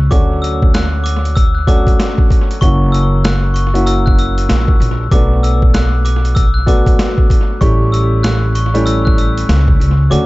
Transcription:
0.10 upright bass D2, upright piano F#3 A3 C#4 D4 F#4, glockenspiel D6, kick, closed hi-hat
0.42 glockenspiel E6, closed hi-hat
0.62 kick
0.74 glockenspiel F#6, snare, closed hi-hat
1.04 glockenspiel D6, closed hi-hat
1.25 closed hi-hat
1.36 glockenspiel E6, kick, closed hi-hat
1.55 glockenspiel F#6
1.67 upright piano F#3 A3 C#4 D4 F#4, glockenspiel D6, kick, closed hi-hat
1.87 kick, closed hi-hat
2.00 snare, closed hi-hat
2.18 kick
2.30 kick, closed hi-hat
2.51 closed hi-hat
2.61 upright bass F#1, upright piano F#3 A#3 C#4 E4 F#4, glockenspiel C#6, kick, closed hi-hat
2.92 glockenspiel E6, closed hi-hat
3.24 glockenspiel F#6, snare, closed hi-hat
3.54 glockenspiel C#6, closed hi-hat
3.74 upright piano F#3 A#3 C#4 E4 F#4, closed hi-hat
3.86 glockenspiel E6, closed hi-hat
4.06 glockenspiel F#6, kick
4.19 glockenspiel E6, closed hi-hat
4.38 closed hi-hat
4.49 upright bass A#1, snare, closed hi-hat
4.68 kick
4.80 upright bass A#1, closed hi-hat
5.12 upright bass B1, upright piano F#3 A3 B3 D4 F#4, glockenspiel D6, kick, closed hi-hat
5.43 glockenspiel E6, closed hi-hat
5.62 kick
5.74 glockenspiel F#6, snare, closed hi-hat
6.05 glockenspiel D6, closed hi-hat
6.25 closed hi-hat
6.35 glockenspiel E6, kick, closed hi-hat
6.54 glockenspiel F#6
6.66 upright piano F#3 A3 B3 D4 F#4, glockenspiel D6, kick, closed hi-hat
6.86 kick, closed hi-hat
6.99 snare, closed hi-hat
7.18 kick
7.30 kick, closed hi-hat
7.61 upright bass A1, upright piano G3 A3 C#4 E4 G4, glockenspiel C#6, kick, closed hi-hat
7.92 glockenspiel E6, closed hi-hat
8.23 glockenspiel F#6, snare, closed hi-hat
8.55 glockenspiel C#6, closed hi-hat
8.74 upright piano G3 A3 C#4 E4 G4, closed hi-hat
8.86 glockenspiel E6, closed hi-hat
9.05 glockenspiel F#6, kick
9.18 glockenspiel E6, closed hi-hat
9.38 closed hi-hat
9.49 upright bass C#2, snare, closed hi-hat
9.68 kick
9.80 upright bass C#2, closed hi-hat
10.10 upright bass D2, upright piano F#3 A3 C#4 D4 F#4, glockenspiel D6, closed hi-hat

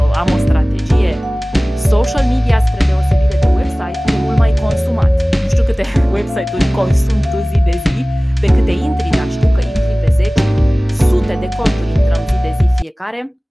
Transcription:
Already playing: upright bass A1, vibraphone D5
0.14 muted upright bass stroke, ride
0.26 upright bass G#1, upright piano G3 A#3 C4 D#4, snare, hi-hat pedal, ride
0.47 kick
0.79 ride
0.89 upright bass G1, upright piano A3 B3 D4 F#4, kick, ride
1.11 snare
1.23 vibraphone F#5
1.42 ride
1.53 upright bass B1, upright piano A3 B3 D4 G4, vibraphone E5, snare, hi-hat pedal, ride
1.85 vibraphone D5, kick
2.04 vibraphone F#5, ride
2.17 upright bass A1, ride
2.49 kick
2.67 ride
2.80 upright bass C#2, snare, hi-hat pedal, ride
3.11 vibraphone D5, kick
3.31 vibraphone D5, ride
3.42 upright bass D2, upright piano A3 C#4 E4 F#4, vibraphone F#5, kick, ride
3.63 snare
3.87 vibraphone F5
3.94 vibraphone F#5, ride
4.05 upright bass C#2, upright piano C#3 A3 E4 F4, snare, hi-hat pedal, ride
4.14 upright piano F#4
4.38 vibraphone D5, kick
4.57 ride
4.70 upright bass E2, vibraphone C#5, ride
5.02 kick
5.20 ride
5.33 upright bass G1, snare, hi-hat pedal, ride
5.53 kick
5.84 ride
5.94 upright bass A#1, upright piano A3 C4 D4 F4, kick, ride
6.16 snare
6.29 vibraphone F5
6.47 ride
6.57 upright bass C2, upright piano A3 C4 D4 G4, hi-hat pedal, ride
6.61 vibraphone E5, snare
6.90 kick
7.10 ride
7.22 upright bass D2, vibraphone F5, ride
7.55 kick
7.73 muted upright bass stroke, ride
7.86 upright bass C2, snare, hi-hat pedal, ride
8.37 ride
8.47 upright bass D2, upright piano A3 C#4 E4 F#4, kick, ride
8.69 snare
8.82 vibraphone F#5
9.00 ride
9.10 upright bass B1, upright piano C#3 A3 E4 F#4, vibraphone E5, snare, hi-hat pedal, ride
9.43 vibraphone E5, kick
9.62 vibraphone D5, ride
9.75 upright bass A1, ride
10.07 kick
10.25 muted upright bass stroke, ride
10.36 upright bass G#1, upright piano A#3 C4 D#4 G4, snare, hi-hat pedal, ride
10.58 kick
10.89 ride
10.99 upright bass G1, upright piano A3 B3 D4 F#4, kick, ride
11.22 snare
11.34 vibraphone F#5
11.52 ride
11.63 upright bass A1, upright piano A3 B3 D4 G4, vibraphone E5, snare, hi-hat pedal, ride
11.96 vibraphone D5, kick
12.15 vibraphone F#5, ride
12.28 upright bass B1, ride
12.60 kick
12.78 ride

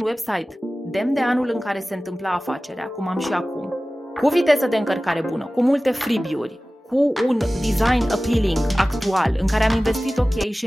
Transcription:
Already playing: analog synth pad D4 F5
0.02 analog synth pad G4
0.39 analog synth pad D5
0.48 clap
0.62 synth stab A#3 D4 F4 A4
1.17 synth stab A#3 D4 F4 A4
1.41 clap
1.55 synth stab A#3 D4 F4 A4
1.64 analog synth pad A4
2.25 analog synth pad E5
2.33 clap
2.39 analog synth pad C6
2.47 synth stab C4 E4 G4 B4
3.16 synth stab C4 E4 G4 B4
3.25 synth stab C4 E4 G4 B4, clap
3.39 synth stab C#4 F4 G#4 C5
3.48 analog synth pad A#4
3.69 synth pluck C5, analog synth pad F5
4.18 clap
4.32 synth stab C#4 F4 G#4 C5
4.41 synth pluck C5
4.87 synth stab C#4 F4 G#4 C5
5.10 clap
5.24 synth stab C#4 F4 G#4 C5
5.33 analog synth pad D4
6.02 clap
6.16 synth stab F3 A3 C4 E4
6.25 synth pluck C5
7.18 synth pluck G4, clap
7.41 synth stab A#3 D4 F4 A4, synth pluck G4 A#4, analog synth pad G4, kick, crash
7.55 sub bass G1
7.62 analog synth pad D5, open hi-hat
7.78 closed hi-hat
7.87 kick, clap
8.01 sub bass G1, synth stab A#3 D4 F4 A4, snare, closed hi-hat
8.10 synth pluck G4 A#4, open hi-hat
8.24 closed hi-hat
8.33 kick
8.56 sub bass G1, synth stab A#3 D4 F4 A4, open hi-hat
8.70 snare, closed hi-hat
8.79 kick, clap
8.93 synth stab A#3 D4 F4 A4, closed hi-hat
9.02 analog synth pad A4, snare, open hi-hat
9.16 analog synth pad C6, closed hi-hat
9.25 kick
9.39 sub bass A1
9.48 open hi-hat
9.55 analog synth pad E5
9.62 closed hi-hat
9.71 kick, clap
9.85 sub bass A1, synth stab C4 E4 G4 B4, snare, closed hi-hat
9.94 synth pluck C4 A4, open hi-hat
10.09 closed hi-hat
10.18 sub bass A1, kick
10.32 closed hi-hat

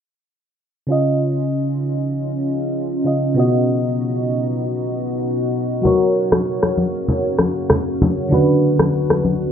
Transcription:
0.87 fm electric piano C#3 C#4 F4, ambient pad C#3 C#4 D#4 F4
0.92 fm electric piano D#5
3.04 fm electric piano C#3 C#4 F4 D#5
3.34 fm electric piano B2 B3 F#4, ambient pad B2 B3 F#4
3.39 fm electric piano D#5
5.82 ambient pad F#2 C#3 A#3, fm electric piano F#3 F#4 A#4, low conga, shaker
5.87 fm electric piano C#5
6.15 shaker
6.32 cross-stick, high conga, shaker
6.46 shaker
6.63 cross-stick, high conga
6.77 high conga, shaker
6.94 shaker
7.08 low conga, shaker
7.39 cross-stick, high conga, shaker
7.56 shaker
7.70 cross-stick, low conga, shaker
8.01 high conga, low conga, shaker
8.18 shaker
8.29 ambient pad D2 D3 B3, fm electric piano D3 D4 F#4, low conga, shaker
8.34 fm electric piano B4
8.62 shaker
8.79 cross-stick, high conga, shaker
8.93 shaker
9.10 cross-stick, high conga
9.24 high conga, shaker
9.42 shaker

